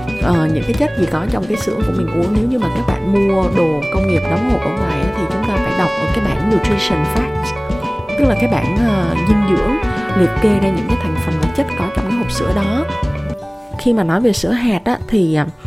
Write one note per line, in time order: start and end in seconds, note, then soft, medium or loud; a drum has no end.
0.00 0.12 B1 medium
0.07 0.18 A3 medium
0.07 0.20 B4 medium
0.07 snare medium
0.20 0.33 A1 medium
0.20 0.41 B3 medium
0.20 kick medium
0.20 snare medium
0.20 muted conga soft
0.35 0.60 C#5 medium
0.49 1.37 A1 medium
0.49 0.68 C#4 medium
0.60 0.86 B4 medium
0.60 snare medium
0.74 0.95 A3 medium
0.74 kick medium
0.74 high conga medium
0.88 1.13 C#5 medium
1.01 muted steel-string acoustic guitar stroke medium
1.01 snare medium
1.14 1.27 B4 medium
1.28 1.39 B3 medium
1.28 muted clean electric guitar stroke medium
1.28 kick medium
1.28 snare medium
1.28 muted conga soft
1.42 1.62 A3 medium
1.42 snare medium
1.54 1.80 C#5 medium
1.54 muted conga soft
1.54 high conga medium
1.70 1.89 A3 medium
1.80 2.26 A1 medium
1.80 2.06 A4 medium
1.80 kick medium
1.80 snare medium
1.80 high conga medium
1.96 2.15 B3 medium
2.08 2.33 A4 medium
2.08 muted conga soft
2.22 2.32 A3 medium
2.22 snare medium
2.35 2.46 B1 medium
2.35 2.55 C#4 medium
2.35 muted clean electric guitar stroke medium
2.35 kick medium
2.35 snare medium
2.35 muted conga soft
2.49 snare soft
2.62 3.51 B1 medium
2.62 2.82 D4 medium
2.62 2.87 B4 medium
2.75 snare medium
2.88 3.14 A4 medium
2.88 kick medium
2.88 high conga medium
3.15 3.35 C#4 medium
3.15 3.28 B4 medium
3.29 3.54 C#5 medium
3.42 3.53 B3 medium
3.42 kick medium
3.42 snare medium
3.42 muted conga soft
3.42 high conga medium
3.55 3.75 A3 medium
3.55 3.81 B4 medium
3.55 snare medium
3.68 muted conga soft
3.82 4.08 D5 medium
3.82 muted steel-string acoustic guitar stroke medium
3.95 4.40 F#2 medium
3.95 kick medium
3.95 snare medium
3.95 high conga medium
4.09 4.29 B3 medium
4.09 4.34 D5 medium
4.22 4.77 E4 medium
4.22 4.78 G#4 medium
4.22 snare soft
4.22 muted conga soft
4.35 4.46 A3 medium
4.35 snare medium
4.49 4.61 C#2 medium
4.49 4.70 B3 medium
4.49 kick medium
4.49 snare medium
4.49 muted conga soft
4.62 4.88 C#5 medium
4.76 5.65 C#2 medium
4.76 4.96 C#4 medium
4.76 5.29 E4 medium
4.76 5.29 A4 medium
4.89 5.15 B4 medium
4.89 snare medium
5.03 5.23 A3 medium
5.03 kick medium
5.03 high conga medium
5.16 5.41 C#5 medium
5.29 5.50 C#4 medium
5.29 5.42 F#4 medium
5.29 5.41 A4 medium
5.29 snare medium
5.43 5.55 B4 medium
5.55 5.66 B3 medium
5.55 6.32 A4 loud
5.55 5.81 A4 medium
5.55 6.32 C#5 loud
5.55 kick medium
5.55 snare medium
5.55 muted conga soft
5.70 5.90 A3 medium
5.70 snare medium
5.82 6.08 C#5 medium
5.82 muted conga soft
5.82 high conga medium
5.97 6.17 A3 medium
6.09 6.54 C#2 medium
6.09 kick medium
6.09 snare medium
6.09 high conga medium
6.24 6.44 B3 medium
6.35 8.19 F#4 medium
6.35 8.19 A4 medium
6.35 6.62 A4 medium
6.35 muted conga soft
6.50 6.60 A3 medium
6.50 snare medium
6.63 6.75 D2 medium
6.63 6.84 B3 medium
6.63 6.89 B4 medium
6.63 kick medium
6.63 snare medium
6.63 muted conga soft
6.77 snare soft
6.90 7.79 D2 medium
6.90 7.10 C#4 medium
6.90 7.15 B4 medium
7.04 snare medium
7.16 7.37 A3 medium
7.16 7.42 A4 medium
7.16 kick medium
7.16 high conga medium
7.16 low conga medium
7.42 7.64 C#4 medium
7.42 7.56 B4 medium
7.42 low conga medium
7.56 7.82 C#5 medium
7.70 7.81 B3 medium
7.70 kick medium
7.70 snare medium
7.70 muted conga soft
7.70 high conga medium
7.82 8.04 A3 medium
7.82 8.08 B4 medium
7.82 snare medium
7.96 muted conga soft
8.09 8.30 A3 medium
8.09 8.35 D5 medium
8.09 snare soft
8.09 high conga medium
8.22 8.68 A1 medium
8.22 kick medium
8.22 snare medium
8.22 high conga medium
8.36 8.57 B3 medium
8.36 8.62 D5 medium
8.36 high conga medium
8.50 snare soft
8.50 low conga medium
8.62 8.74 A3 medium
8.62 8.76 B4 medium
8.62 snare medium
8.62 low conga medium
8.75 9.65 D2 loud
8.75 10.87 A3 medium
8.75 8.96 B3 medium
8.75 10.87 D5 soft
8.75 10.87 F#5 medium
8.75 kick medium
8.75 snare medium
8.75 crash medium
8.75 muted conga soft
8.88 9.15 C#5 medium
9.03 9.23 C#4 medium
9.16 9.42 B4 medium
9.16 snare medium
9.30 9.50 A3 medium
9.30 9.84 G#4 medium
9.30 kick medium
9.30 muted conga soft
9.30 high conga loud
9.42 9.68 C#5 medium
9.56 9.76 C#4 medium
9.56 snare medium
9.69 9.82 B4 medium
9.82 9.93 B3 medium
9.82 10.63 F#4 medium
9.82 10.08 A4 medium
9.82 kick medium
9.82 snare medium
9.82 muted conga soft
9.96 10.16 A3 medium
9.96 snare medium
10.09 10.32 A1 medium
10.09 10.35 C#5 medium
10.09 muted conga soft
10.09 high conga medium
10.23 10.43 A3 medium
10.23 snare soft
10.36 10.81 D2 medium
10.36 10.61 A4 medium
10.36 kick medium
10.36 snare medium
10.51 10.70 B3 medium
10.62 10.88 A4 medium
10.62 high conga medium
10.76 10.87 A3 medium
10.76 snare medium
10.89 11.78 E2 loud
10.89 11.10 B3 medium
10.89 13.00 G#4 medium
10.89 11.15 B4 medium
10.89 13.00 E5 medium
10.89 13.34 F#5 medium
10.89 kick medium
10.89 snare medium
10.89 muted conga soft
11.04 snare soft
11.15 11.37 C#4 medium
11.15 11.41 B4 medium
11.15 low conga medium
11.30 snare medium
11.43 11.63 B3 medium
11.43 11.68 A4 medium
11.43 kick medium
11.43 muted conga soft
11.43 high conga loud
11.70 11.90 D4 medium
11.70 11.82 B4 medium
11.82 12.08 C#5 medium
11.96 12.07 C#4 medium
11.96 kick medium
11.96 snare medium
11.96 muted conga soft
12.09 12.30 B3 medium
12.09 12.35 B4 medium
12.09 snare medium
12.23 12.45 B1 medium
12.23 muted conga soft
12.23 high conga medium
12.35 12.56 B3 medium
12.35 12.61 C#5 medium
12.49 12.94 E2 medium
12.49 kick loud
12.49 snare medium
12.49 high conga medium
12.62 12.83 C#4 medium
12.62 12.88 C#5 medium
12.89 13.01 B4 medium
12.89 snare medium
13.02 13.34 D2 loud
13.02 13.34 A3 soft
13.02 13.23 D4 medium
13.02 13.34 D5 soft
13.02 kick medium
13.02 snare medium
13.02 muted conga soft
13.15 muted clean electric guitar stroke medium
13.15 snare soft
13.30 13.34 C#4 medium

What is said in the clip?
uh, những cái chất gì có trong cái sữa của mình uống. Nếu như mà các bạn mua đồ công nghiệp đóng hộp ở ngoài á, thì chúng ta phải đọc ở cái bảng nutrition facts. Tức là cái bảng uh, dinh dưỡng liệt kê ra những cái thành phần và chất có trong cái hộp sữa đó. Khi mà nói về sữa hạt á, thì ờ,